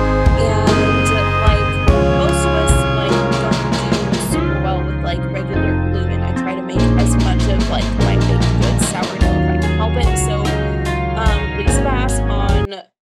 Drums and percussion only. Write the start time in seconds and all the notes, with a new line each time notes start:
0.26 kick, ride
0.67 snare, ride
1.06 ride
1.46 kick, ride
1.88 kick, ride
2.29 ride
2.69 kick, ride
3.11 snare
3.31 snare
3.51 snare
3.72 snare
3.92 snare
4.12 snare
6.78 snare
6.98 snare
7.19 snare
7.39 snare
7.59 snare
7.80 snare
8.00 snare
8.20 snare
8.40 snare
8.61 snare
8.81 snare
9.02 snare
9.21 kick, closed hi-hat
9.62 closed hi-hat
10.03 kick, closed hi-hat
10.45 cross-stick, closed hi-hat
10.85 closed hi-hat
11.26 kick, closed hi-hat
11.67 kick, closed hi-hat
12.09 closed hi-hat
12.49 kick, closed hi-hat